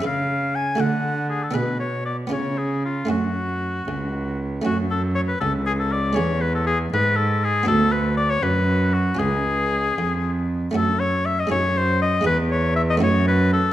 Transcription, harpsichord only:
<<
  \new Staff \with { instrumentName = "Harpsichord" } { \time 6/8 \key fis \minor \tempo 4. = 79 <cis' gis' b'>4. <a fis' a'>4. | <b d' gis'>4. <b cis' eis'>4. | <a cis' fis'>2. | <a cis' fis'>2. |
<gis cis' gis'>2. | <b d' fis'>2. | <cis' eis'>2. | \key fis \dorian <a cis' fis'>4. <gis dis' gis'>4. |
<gis e' gis'>4. <a dis' fis'>4. | }
  \new Staff \with { instrumentName = "Harpsichord" } { \clef bass \time 6/8 \key fis \minor cis4. d4. | b,4. cis4. | fis,4. cis,4. | fis,4. cis,4. |
e,4. gis,4. | d,4. fis,4. | cis,4. eis,4. | \key fis \dorian fis,4. fis,4. |
e,4. fis,4. | }
>>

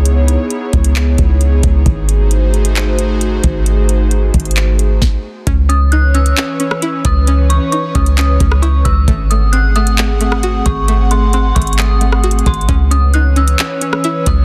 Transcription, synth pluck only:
\new Staff \with { instrumentName = "Synth pluck" } { \time 4/4 \key cis \minor \tempo 4 = 133 r1 | r1 | r1 | cis'8 cis'8 dis'8 cis'8 cis'8 cis'8 e'8 b'8 |
cis'8 cis'8 dis'8 cis'8 cis'8 cis'8 e'8 b'8 | a8 a8 bis8 a8 a8 a8 fis'8 gis'8 | a8 a8 bis8 a8 a8 a8 fis'8 gis'8 | cis'8 cis'8 dis'8 cis'8 cis'8 cis'8 e'8 b'8 | }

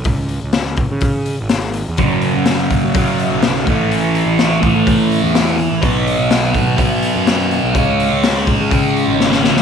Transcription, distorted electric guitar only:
\new Staff \with { instrumentName = "Distorted electric guitar" } { \clef bass \time 4/4 \key cis \phrygian \tempo 4 = 125 r1 | <fis, cis fis>2 <fis, cis fis>4. <a, e a>8~ | <a, e a>4. <a, e a>2 r8 | <b, fis b>2 <b, fis b>2 |
<cis gis cis'>2 <cis gis cis'>2 | }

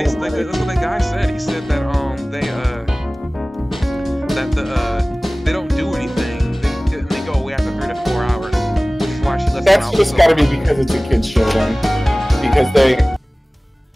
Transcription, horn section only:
\new Staff \with { instrumentName = "Horn section" } { \time 4/4 \key fis \major \tempo 4 = 128 r2 <gis fis' b'>8 r4. | r2 <gis eis' b'>8 r4. | r2 <ais fis' cis''>8 r4. | r2 <ais fis' cis''>8 r4. |
r2 <gis fis' b'>8 r4. | r2 <gis eis' b'>8 r4. | <cis' cis''>4 <ais ais'>8 <gis gis'>4 r4. | }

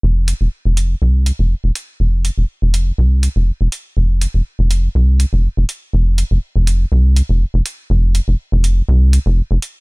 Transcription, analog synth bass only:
\new Staff \with { instrumentName = "Analog synth bass" } { \clef bass \time 4/4 \key c \phrygian \tempo 4 = 122 f,,8 r16 f,,16 r16 f,,8 r16 c,8 r16 f,,16 r16 f,,16 r8 | f,,8 r16 f,,16 r16 f,,8 r16 c,8 r16 f,,16 r16 f,,16 r8 | f,,8 r16 f,,16 r16 f,,8 r16 c,8 r16 f,,16 r16 f,,16 r8 | f,,8 r16 f,,16 r16 f,,8 r16 c,8 r16 f,,16 r16 f,,16 r8 |
f,,8 r16 f,,16 r16 f,,8 r16 c,8 r16 f,,16 r16 f,,16 r8 | }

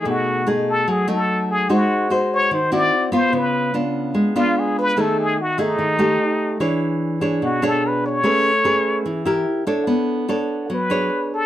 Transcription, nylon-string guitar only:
\new Staff \with { instrumentName = "Nylon-string guitar" } { \time 4/4 \key b \dorian \tempo 4 = 146 << { <a dis' gis'>4 <a dis' gis'>4. <a dis'>4. | <dis' fis' bis'>4 <dis' fis' bis'>4. <bis e' fis'>4 <b f'>8~ | <b f'>4 <b d' eis'>4. <b d' eis'>4. | <a dis' gis'>4 r8 <a dis' gis'>4 <a dis' g'>4. |
<d' gis' cis''>4. <d' gis' cis''>4 <d' gis' cis''>4. | <cis' gis' b'>8 r8 <cis' gis' b'>4. <e' g' bes'>4 <d' a' cis''>8~ | <d' a' cis''>4 <d' a' cis''>4 r8 <d' gis' cis''>4. | } \\ { b,2 fis2 | gis2 dis4 r4 | cis2 gis2 | dis2 dis4 r4 |
e2 b,2 | a2 e4 r4 | b2 fis4 r4 | } >> }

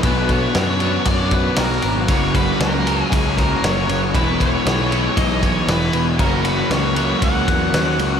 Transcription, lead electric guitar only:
\new Staff \with { instrumentName = "Lead electric guitar" } { \time 4/4 \key fis \mixolydian \tempo 4 = 117 b'8 cis''4. d''8 b'8 ais'8. r16 | cis''8 b'8 ais'4 gis'8 ais'8 cis''8. r16 | b'8 cis''4. dis''8 cis''8 b'8. r16 | ais'8 b'8 cis''4 fis''4. r8 | }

